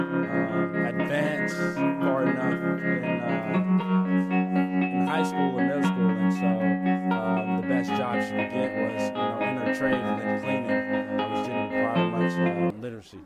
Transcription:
0, 0, Header, 1, 2, 480
1, 0, Start_track
1, 0, Key_signature, -5, "major"
1, 0, Tempo, 509771
1, 1653, Time_signature, 4, 2, 24, 8
1, 11961, End_track
2, 0, Start_track
2, 0, Title_t, "Clean electric guitar"
2, 0, Program_c, 0, 27
2, 0, Note_on_c, 0, 49, 67
2, 0, Note_on_c, 0, 53, 56
2, 0, Note_on_c, 0, 56, 51
2, 0, Note_on_c, 0, 63, 58
2, 213, Note_off_c, 0, 56, 0
2, 216, Note_on_c, 0, 56, 55
2, 443, Note_off_c, 0, 53, 0
2, 454, Note_on_c, 0, 53, 54
2, 688, Note_off_c, 0, 56, 0
2, 692, Note_on_c, 0, 56, 51
2, 927, Note_off_c, 0, 63, 0
2, 939, Note_on_c, 0, 63, 60
2, 1176, Note_off_c, 0, 56, 0
2, 1180, Note_on_c, 0, 56, 52
2, 1406, Note_off_c, 0, 53, 0
2, 1417, Note_on_c, 0, 53, 53
2, 1649, Note_off_c, 0, 49, 0
2, 1654, Note_off_c, 0, 63, 0
2, 1660, Note_on_c, 0, 49, 71
2, 1665, Note_on_c, 0, 63, 59
2, 1883, Note_off_c, 0, 53, 0
2, 1894, Note_on_c, 0, 53, 54
2, 2129, Note_off_c, 0, 56, 0
2, 2133, Note_on_c, 0, 56, 59
2, 2358, Note_off_c, 0, 53, 0
2, 2370, Note_on_c, 0, 53, 57
2, 2613, Note_off_c, 0, 56, 0
2, 2617, Note_on_c, 0, 56, 55
2, 2844, Note_off_c, 0, 63, 0
2, 2855, Note_on_c, 0, 63, 58
2, 3096, Note_off_c, 0, 56, 0
2, 3099, Note_on_c, 0, 56, 53
2, 3333, Note_off_c, 0, 49, 0
2, 3337, Note_on_c, 0, 54, 70
2, 3379, Note_off_c, 0, 53, 0
2, 3382, Note_off_c, 0, 63, 0
2, 3563, Note_off_c, 0, 54, 0
2, 3574, Note_on_c, 0, 54, 74
2, 3579, Note_on_c, 0, 70, 60
2, 3602, Note_off_c, 0, 56, 0
2, 3815, Note_on_c, 0, 61, 56
2, 4055, Note_on_c, 0, 66, 56
2, 4280, Note_off_c, 0, 61, 0
2, 4291, Note_on_c, 0, 61, 56
2, 4522, Note_off_c, 0, 66, 0
2, 4534, Note_on_c, 0, 66, 56
2, 4764, Note_off_c, 0, 70, 0
2, 4775, Note_on_c, 0, 70, 58
2, 5001, Note_off_c, 0, 66, 0
2, 5012, Note_on_c, 0, 66, 56
2, 5246, Note_off_c, 0, 61, 0
2, 5257, Note_on_c, 0, 61, 56
2, 5486, Note_off_c, 0, 54, 0
2, 5494, Note_off_c, 0, 70, 0
2, 5497, Note_on_c, 0, 54, 71
2, 5506, Note_on_c, 0, 70, 60
2, 5724, Note_off_c, 0, 61, 0
2, 5735, Note_on_c, 0, 61, 55
2, 5969, Note_off_c, 0, 66, 0
2, 5980, Note_on_c, 0, 66, 56
2, 6204, Note_off_c, 0, 61, 0
2, 6216, Note_on_c, 0, 61, 53
2, 6447, Note_off_c, 0, 66, 0
2, 6459, Note_on_c, 0, 66, 55
2, 6684, Note_off_c, 0, 70, 0
2, 6695, Note_on_c, 0, 70, 59
2, 6926, Note_off_c, 0, 66, 0
2, 6937, Note_on_c, 0, 66, 55
2, 7171, Note_off_c, 0, 61, 0
2, 7183, Note_on_c, 0, 61, 54
2, 7414, Note_off_c, 0, 70, 0
2, 7415, Note_off_c, 0, 54, 0
2, 7418, Note_on_c, 0, 44, 67
2, 7424, Note_on_c, 0, 68, 63
2, 7463, Note_off_c, 0, 66, 0
2, 7466, Note_off_c, 0, 61, 0
2, 7660, Note_on_c, 0, 60, 53
2, 7896, Note_on_c, 0, 63, 57
2, 8129, Note_off_c, 0, 60, 0
2, 8133, Note_on_c, 0, 60, 56
2, 8361, Note_off_c, 0, 63, 0
2, 8373, Note_on_c, 0, 63, 54
2, 8607, Note_off_c, 0, 68, 0
2, 8619, Note_on_c, 0, 68, 61
2, 8846, Note_off_c, 0, 63, 0
2, 8858, Note_on_c, 0, 63, 55
2, 9095, Note_off_c, 0, 60, 0
2, 9099, Note_on_c, 0, 60, 54
2, 9328, Note_off_c, 0, 44, 0
2, 9337, Note_off_c, 0, 68, 0
2, 9340, Note_on_c, 0, 44, 74
2, 9347, Note_on_c, 0, 68, 62
2, 9576, Note_off_c, 0, 60, 0
2, 9580, Note_on_c, 0, 60, 56
2, 9809, Note_off_c, 0, 63, 0
2, 9820, Note_on_c, 0, 63, 61
2, 10058, Note_off_c, 0, 60, 0
2, 10062, Note_on_c, 0, 60, 59
2, 10284, Note_off_c, 0, 63, 0
2, 10295, Note_on_c, 0, 63, 53
2, 10525, Note_off_c, 0, 68, 0
2, 10537, Note_on_c, 0, 68, 64
2, 10767, Note_off_c, 0, 63, 0
2, 10778, Note_on_c, 0, 63, 57
2, 11016, Note_off_c, 0, 60, 0
2, 11019, Note_on_c, 0, 60, 58
2, 11254, Note_on_c, 0, 53, 74
2, 11257, Note_off_c, 0, 68, 0
2, 11259, Note_off_c, 0, 44, 0
2, 11262, Note_on_c, 0, 69, 61
2, 11305, Note_off_c, 0, 63, 0
2, 11491, Note_off_c, 0, 60, 0
2, 11495, Note_on_c, 0, 60, 54
2, 11732, Note_on_c, 0, 65, 58
2, 11961, Note_off_c, 0, 53, 0
2, 11961, Note_off_c, 0, 60, 0
2, 11961, Note_off_c, 0, 65, 0
2, 11961, Note_off_c, 0, 69, 0
2, 11961, End_track
0, 0, End_of_file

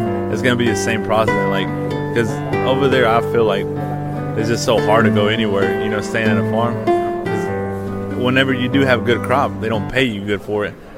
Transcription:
0, 0, Header, 1, 2, 480
1, 0, Start_track
1, 0, Tempo, 619835
1, 34, Time_signature, 4, 2, 24, 8
1, 7669, End_track
2, 0, Start_track
2, 0, Title_t, "Nylon-string guitar"
2, 0, Program_c, 0, 24
2, 0, Note_on_c, 0, 55, 40
2, 0, Note_on_c, 0, 65, 69
2, 43, Note_on_c, 0, 43, 63
2, 513, Note_on_c, 0, 67, 83
2, 985, Note_off_c, 0, 67, 0
2, 988, Note_on_c, 0, 50, 55
2, 988, Note_on_c, 0, 71, 93
2, 993, Note_off_c, 0, 65, 0
2, 1293, Note_off_c, 0, 55, 0
2, 1296, Note_on_c, 0, 59, 43
2, 1471, Note_off_c, 0, 71, 0
2, 1475, Note_on_c, 0, 69, 90
2, 1763, Note_off_c, 0, 50, 0
2, 1773, Note_on_c, 0, 50, 61
2, 1935, Note_off_c, 0, 59, 0
2, 1939, Note_off_c, 0, 43, 0
2, 1948, Note_on_c, 0, 43, 61
2, 1955, Note_off_c, 0, 69, 0
2, 1959, Note_on_c, 0, 67, 82
2, 2256, Note_off_c, 0, 67, 0
2, 2259, Note_on_c, 0, 69, 81
2, 2903, Note_off_c, 0, 50, 0
2, 2912, Note_on_c, 0, 50, 56
2, 3224, Note_on_c, 0, 59, 42
2, 3401, Note_on_c, 0, 62, 42
2, 3681, Note_off_c, 0, 50, 0
2, 3690, Note_on_c, 0, 50, 61
2, 3691, Note_off_c, 0, 69, 0
2, 3700, Note_on_c, 0, 69, 95
2, 3852, Note_off_c, 0, 43, 0
2, 3858, Note_off_c, 0, 62, 0
2, 3859, Note_off_c, 0, 59, 0
2, 3870, Note_on_c, 0, 45, 64
2, 3873, Note_off_c, 0, 50, 0
2, 4349, Note_off_c, 0, 69, 0
2, 4352, Note_on_c, 0, 67, 84
2, 4654, Note_on_c, 0, 55, 46
2, 4829, Note_off_c, 0, 45, 0
2, 4835, Note_off_c, 0, 67, 0
2, 4838, Note_on_c, 0, 45, 58
2, 4843, Note_on_c, 0, 69, 91
2, 5135, Note_off_c, 0, 55, 0
2, 5138, Note_on_c, 0, 55, 42
2, 5316, Note_off_c, 0, 69, 0
2, 5320, Note_on_c, 0, 65, 78
2, 5614, Note_on_c, 0, 53, 64
2, 5619, Note_off_c, 0, 65, 0
2, 5622, Note_on_c, 0, 67, 81
2, 5774, Note_off_c, 0, 53, 0
2, 5787, Note_on_c, 0, 43, 67
2, 5797, Note_off_c, 0, 45, 0
2, 6093, Note_off_c, 0, 55, 0
2, 6096, Note_on_c, 0, 59, 46
2, 6280, Note_on_c, 0, 62, 44
2, 6571, Note_off_c, 0, 59, 0
2, 6580, Note_on_c, 0, 59, 43
2, 6745, Note_off_c, 0, 43, 0
2, 6754, Note_on_c, 0, 43, 57
2, 7047, Note_off_c, 0, 59, 0
2, 7056, Note_on_c, 0, 59, 42
2, 7229, Note_off_c, 0, 62, 0
2, 7239, Note_on_c, 0, 62, 38
2, 7538, Note_on_c, 0, 50, 55
2, 7669, Note_off_c, 0, 43, 0
2, 7669, Note_off_c, 0, 50, 0
2, 7669, Note_off_c, 0, 59, 0
2, 7669, Note_off_c, 0, 62, 0
2, 7669, Note_off_c, 0, 67, 0
2, 7669, End_track
0, 0, End_of_file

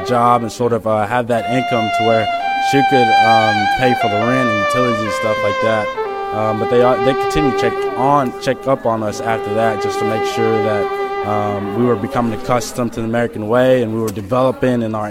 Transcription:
0, 0, Header, 1, 2, 480
1, 0, Start_track
1, 0, Tempo, 500000
1, 12876, End_track
2, 0, Start_track
2, 0, Title_t, "Erhu"
2, 0, Program_c, 0, 110
2, 0, Note_on_c, 0, 67, 77
2, 374, Note_off_c, 0, 67, 0
2, 1340, Note_on_c, 0, 77, 76
2, 2283, Note_off_c, 0, 77, 0
2, 2329, Note_on_c, 0, 79, 93
2, 3853, Note_on_c, 0, 77, 69
2, 3867, Note_off_c, 0, 79, 0
2, 4051, Note_on_c, 0, 74, 76
2, 4065, Note_off_c, 0, 77, 0
2, 4874, Note_on_c, 0, 72, 72
2, 4889, Note_off_c, 0, 74, 0
2, 5726, Note_off_c, 0, 72, 0
2, 5732, Note_on_c, 0, 69, 35
2, 5811, Note_on_c, 0, 67, 64
2, 5825, Note_off_c, 0, 69, 0
2, 8365, Note_off_c, 0, 67, 0
2, 8743, Note_on_c, 0, 67, 55
2, 11929, Note_off_c, 0, 67, 0
2, 12876, End_track
0, 0, End_of_file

